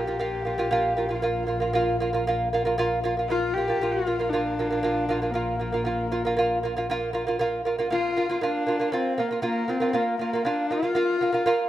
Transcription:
0.00 3.79 A#1 medium
0.00 1.12 G4 medium
0.07 0.18 A#3 medium
0.07 0.19 F4 medium
0.19 0.41 A#3 medium
0.19 0.41 F4 medium
0.45 0.56 A#3 medium
0.45 0.57 F4 medium
0.58 0.69 A#3 medium
0.58 0.70 F4 medium
0.71 0.92 A#3 loud
0.71 0.93 F4 loud
0.97 1.08 A#3 medium
0.97 1.08 F4 medium
1.09 1.20 A#3 medium
1.09 1.21 F4 medium
1.14 2.61 F4 medium
1.22 1.43 A#3 medium
1.22 1.44 F4 medium
1.47 1.58 A#3 medium
1.47 1.59 F4 medium
1.60 1.71 A#3 medium
1.60 1.72 F4 medium
1.73 1.95 A#3 loud
1.73 1.96 F4 loud
2.00 2.11 A#3 medium
2.00 2.11 F4 medium
2.13 2.23 A#3 medium
2.13 2.24 F4 medium
2.27 2.47 A#3 loud
2.27 2.48 F4 loud
2.53 2.63 A#3 medium
2.53 2.63 F4 medium
2.65 2.75 A#3 medium
2.65 2.76 F4 medium
2.78 2.98 A#3 loud
2.78 2.99 F4 loud
3.04 3.14 A#3 medium
3.04 3.14 F4 medium
3.17 3.27 A#3 medium
3.17 3.28 F4 medium
3.29 3.50 A#3 medium
3.29 3.55 F4 medium
3.29 3.51 F4 medium
3.54 3.66 A#3 medium
3.54 3.93 G4 medium
3.58 3.66 F4 medium
3.68 3.78 A#3 medium
3.68 3.79 F4 medium
3.80 7.95 A#1 medium
3.80 4.01 A#3 medium
3.80 4.02 F4 medium
3.92 4.31 F4 medium
4.07 4.16 A#3 medium
4.07 4.17 F4 medium
4.19 4.29 A#3 medium
4.19 4.30 F4 medium
4.29 4.53 A#3 medium
4.29 5.32 D4 medium
4.34 4.53 F4 medium
4.59 4.68 A#3 medium
4.59 4.69 F4 medium
4.71 4.80 A#3 medium
4.71 4.81 F4 medium
4.83 5.03 A#3 medium
4.83 5.04 F4 medium
5.09 5.19 A#3 medium
5.09 5.20 F4 medium
5.22 5.32 A#3 medium
5.22 5.32 F4 medium
5.31 7.01 A#3 medium
5.31 5.54 A#3 medium
5.35 5.55 F4 medium
5.59 5.70 A#3 medium
5.59 5.70 F4 medium
5.72 5.83 A#3 medium
5.72 5.83 F4 medium
5.85 6.06 A#3 medium
5.85 6.06 F4 medium
6.12 6.22 A#3 medium
6.12 6.22 F4 medium
6.25 6.35 A#3 medium
6.25 6.35 F4 medium
6.37 6.57 A#3 medium
6.37 6.58 F4 loud
6.63 6.73 A#3 medium
6.63 6.74 F4 medium
6.77 6.86 A#3 medium
6.77 6.87 F4 medium
6.90 7.09 A#3 loud
6.90 7.10 F4 loud
7.13 7.23 A#3 medium
7.13 7.24 F4 medium
7.27 7.37 A#3 medium
7.27 7.37 F4 medium
7.39 7.60 A#3 loud
7.39 7.60 F4 loud
7.65 7.75 A#3 medium
7.65 7.76 F4 medium
7.79 7.88 A#3 medium
7.79 7.89 F4 medium
7.90 8.11 A#3 medium
7.90 8.34 F4 loud
7.90 8.12 F4 loud
8.16 8.26 A#3 medium
8.16 8.27 F4 medium
8.30 8.39 A#3 medium
8.30 8.40 F4 medium
8.34 8.44 F4 medium
8.41 8.62 A#3 medium
8.41 8.94 D4 medium
8.41 8.63 F4 loud
8.67 8.77 A#3 medium
8.67 8.78 F4 medium
8.80 8.90 A#3 medium
8.80 8.90 F4 medium
8.92 9.12 A#3 medium
8.92 9.21 C4 medium
8.92 9.13 F4 loud
9.18 9.28 A#3 medium
9.18 9.43 A#3 medium
9.18 9.29 F4 medium
9.31 9.41 A#3 medium
9.31 9.42 F4 medium
9.42 9.63 A#3 medium
9.42 9.70 A#3 medium
9.42 9.63 F4 loud
9.68 9.78 A#3 medium
9.68 9.96 C4 medium
9.68 9.79 F4 medium
9.80 9.91 A#3 medium
9.80 9.92 F4 medium
9.93 10.14 A#3 medium
9.93 10.19 A#3 medium
9.93 10.15 F4 loud
10.19 10.30 A#3 medium
10.19 10.47 A#3 medium
10.19 10.31 F4 medium
10.33 10.43 A#3 medium
10.33 10.44 F4 medium
10.45 10.65 A#3 medium
10.45 10.72 D4 medium
10.45 10.66 F4 loud
10.70 10.81 A#3 medium
10.70 11.68 F4 medium
10.70 10.81 F4 medium
10.83 10.93 A#3 medium
10.83 10.94 F4 medium
10.95 11.16 A#3 loud
10.95 11.16 F4 loud
11.21 11.31 A#3 medium
11.21 11.32 F4 medium
11.32 11.43 A#3 medium
11.32 11.44 F4 medium
11.46 11.67 A#3 loud
11.46 11.67 F4 loud

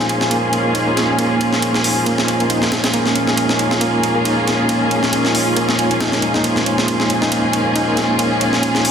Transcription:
0.00 8.90 A#2 medium
0.00 8.90 F3 medium
0.00 8.90 G#3 medium
0.00 0.30 A#3 medium
0.00 2.91 A#3 medium
0.00 1.09 C#4 medium
0.00 2.91 C#4 medium
0.00 8.90 C#4 medium
0.00 0.20 D#4 medium
0.00 2.91 F4 medium
0.00 2.91 G#4 medium
0.00 2.93 C5 medium
0.09 ride medium
0.21 0.30 F4 medium
0.21 snare soft
0.30 0.42 A#3 medium
0.30 ride medium
0.53 ride medium
0.65 0.74 A#3 medium
0.75 0.85 D#4 medium
0.75 ride medium
0.87 0.96 A#3 medium
0.97 snare soft
0.97 ride medium
1.09 1.14 C#4 medium
1.18 1.39 A#3 medium
1.18 ride medium
1.40 1.47 C#4 medium
1.40 ride medium
1.53 snare soft
1.62 ride medium
1.74 1.95 D#4 medium
1.74 snare soft
1.84 open hi-hat medium
1.96 2.05 F4 medium
2.06 2.18 A#3 medium
2.06 ride medium
2.18 snare medium
2.28 ride medium
2.40 2.49 A#3 medium
2.40 ride soft
2.50 2.60 D#4 medium
2.50 ride medium
2.62 2.71 A#3 medium
2.62 snare soft
2.72 snare medium
2.72 ride medium
2.84 2.89 C#4 medium
2.84 snare medium
2.84 ride medium
2.94 3.15 A#3 medium
2.94 6.42 A#3 medium
2.94 6.42 C#4 medium
2.94 6.42 F4 medium
2.94 6.42 G#4 medium
2.94 6.43 A#4 medium
2.94 ride medium
3.06 snare soft
3.16 3.22 C#4 medium
3.16 ride medium
3.27 snare soft
3.37 ride medium
3.49 3.70 D#4 medium
3.49 snare soft
3.59 ride medium
3.71 snare soft
3.81 3.93 A#3 medium
3.81 ride medium
4.03 ride medium
4.15 4.24 A#3 medium
4.25 4.35 D#4 medium
4.25 ride medium
4.37 4.46 A#3 medium
4.48 snare soft
4.48 ride medium
4.59 4.64 C#4 medium
4.69 4.90 A#3 medium
4.69 ride medium
4.91 4.97 C#4 medium
4.91 ride medium
5.03 snare soft
5.13 ride medium
5.25 5.45 D#4 medium
5.25 snare soft
5.35 open hi-hat medium
5.47 5.56 F4 medium
5.56 5.68 A#3 medium
5.56 ride medium
5.69 snare medium
5.79 5.89 F4 medium
5.79 ride medium
5.91 5.99 D#4 medium
5.91 ride soft
6.00 6.11 D#4 medium
6.00 snare medium
6.00 ride medium
6.12 6.18 G#3 medium
6.12 snare soft
6.22 6.33 A#3 medium
6.22 ride medium
6.34 6.43 D#4 medium
6.34 snare soft
6.44 6.65 A#3 medium
6.44 8.90 A#3 medium
6.44 8.90 C#4 medium
6.44 8.90 F4 medium
6.44 8.90 G#4 medium
6.44 8.90 C5 medium
6.44 ride medium
6.56 snare soft
6.66 6.72 C#4 medium
6.66 ride medium
6.78 snare soft
6.88 ride medium
7.00 7.21 D#4 medium
7.00 snare soft
7.10 ride medium
7.22 7.30 D#4 medium
7.22 snare soft
7.32 7.43 A#3 medium
7.32 ride medium
7.53 ride medium
7.66 7.75 A#3 medium
7.75 7.86 D#4 medium
7.75 ride medium
7.87 7.97 A#3 medium
7.97 snare soft
7.97 ride medium
8.09 8.14 C#4 medium
8.19 8.40 A#3 medium
8.19 ride medium
8.41 8.47 C#4 medium
8.41 ride medium
8.53 snare soft
8.63 ride medium
8.75 8.90 D#4 medium
8.75 snare soft
8.85 open hi-hat medium

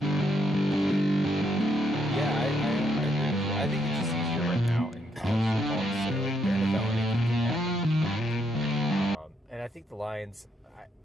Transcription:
0.02 0.19 G2 loud
0.02 0.19 D3 medium
0.02 0.21 G3 loud
0.20 0.51 G2 loud
0.20 0.54 D3 loud
0.20 0.53 G3 loud
0.52 0.71 G2 medium
0.52 0.72 D3 medium
0.52 0.73 G3 loud
0.72 0.90 G2 medium
0.72 0.90 D3 medium
0.72 0.91 G3 loud
0.91 1.23 G2 loud
0.91 1.24 D3 loud
0.91 1.25 G3 loud
1.24 1.41 G2 medium
1.24 1.42 D3 medium
1.24 1.44 G3 loud
1.43 1.58 G2 medium
1.43 1.58 D3 medium
1.43 1.59 G3 medium
1.60 1.93 D2 loud
1.60 1.93 A2 loud
1.60 1.94 D3 loud
1.94 2.09 D2 loud
1.94 2.11 A2 medium
1.94 2.11 D3 medium
2.10 2.26 D2 medium
2.10 2.26 A2 medium
2.10 2.28 D3 medium
2.27 2.61 D2 loud
2.27 2.62 A2 loud
2.27 2.63 D3 loud
2.62 2.78 D2 medium
2.62 2.78 A2 medium
2.62 2.79 D3 medium
2.79 2.96 D2 medium
2.79 2.96 A2 medium
2.79 2.97 D3 medium
2.97 3.31 D2 loud
3.32 3.64 G2 loud
3.65 4.00 D2 loud
4.02 4.36 E2 loud
4.38 4.54 F2 loud
4.56 4.72 A#2 loud
5.25 5.59 A2 loud
5.58 5.75 D3 loud
5.75 6.10 G2 loud
6.11 6.43 C3 loud
6.44 6.78 G2 loud
6.78 7.14 A2 loud
7.14 7.49 A#2 loud
7.50 7.84 F3 loud
7.84 8.02 D#3 loud
8.03 8.20 G2 loud
8.20 8.55 A#2 loud
8.55 8.91 D2 loud
8.91 9.15 G2 loud

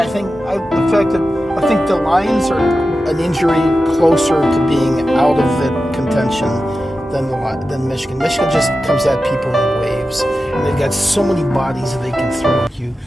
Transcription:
0.00 0.68 A1 medium
0.00 0.71 A3 medium
0.00 0.76 B3 medium
0.00 0.76 C4 medium
0.00 0.23 A4 soft
0.00 0.04 C5 medium
0.00 0.76 E5 medium
0.00 0.58 A5 soft
0.04 0.32 C5 soft
0.23 0.50 A4 medium
0.39 0.66 C5 medium
0.58 0.73 A5 medium
0.71 2.56 C2 medium
0.71 1.63 E4 loud
0.90 1.14 G4 medium
1.05 1.29 C5 soft
1.20 1.43 G4 medium
1.35 1.58 C5 medium
1.50 1.73 G5 medium
1.63 2.27 D4 loud
1.63 1.89 E5 medium
1.81 2.05 G4 medium
1.95 2.21 C5 medium
2.12 2.38 G4 medium
2.26 2.59 C4 loud
2.26 2.54 C5 medium
2.44 2.60 G5 medium
2.58 4.38 D2 medium
2.58 3.50 F4 loud
2.76 2.99 G4 medium
2.91 3.15 B4 medium
3.06 3.30 G4 medium
3.22 3.45 B4 medium
3.36 3.60 G5 medium
3.48 4.11 E4 loud
3.48 3.75 B4 medium
3.66 3.91 G4 medium
3.82 4.06 B4 medium
3.99 4.22 G4 medium
4.12 4.43 D4 medium
4.12 4.38 B4 medium
4.29 4.44 G5 medium
4.43 5.37 E2 medium
4.43 5.07 E4 loud
4.60 4.85 G4 medium
4.76 5.01 C5 medium
4.93 5.18 G4 medium
5.07 5.40 C4 loud
5.07 5.34 C5 medium
5.25 5.40 G5 medium
5.39 6.41 F2 medium
5.39 6.07 B3 loud
5.57 5.84 A4 medium
5.75 6.02 D5 medium
5.92 6.19 A4 medium
6.07 6.43 A3 medium
6.07 6.37 D5 medium
6.26 6.43 A5 medium
6.42 7.47 G1 medium
6.42 7.49 G3 medium
6.62 6.90 G4 soft
6.79 7.07 C5 medium
6.98 7.26 G4 soft
7.15 7.43 C5 medium
7.33 7.50 G5 medium
7.52 8.54 G1 medium
7.69 7.97 G4 soft
7.87 8.14 B4 soft
8.05 8.33 G4 soft
8.20 8.50 B4 soft
8.20 8.38 F5 loud
8.39 8.56 D5 medium
8.39 8.56 G5 medium
8.54 10.48 C2 medium
8.54 8.89 E5 loud
8.88 9.43 G3 soft
8.88 9.06 D5 medium
9.07 9.23 B4 medium
9.22 9.55 C5 medium
9.54 10.07 G4 medium
9.54 10.19 D5 loud
9.89 10.18 C5 medium
10.19 10.53 G4 medium
10.19 10.52 C5 loud
10.53 11.48 G1 medium
10.53 11.82 B4 medium
10.87 11.37 G3 medium
11.19 11.47 D4 medium
11.19 11.47 F4 medium
11.51 12.43 C2 medium
11.83 12.33 G3 medium
12.13 12.43 C4 medium
12.13 12.43 E4 medium
12.13 12.45 E5 loud
12.44 12.67 G1 medium
12.44 12.67 D5 loud

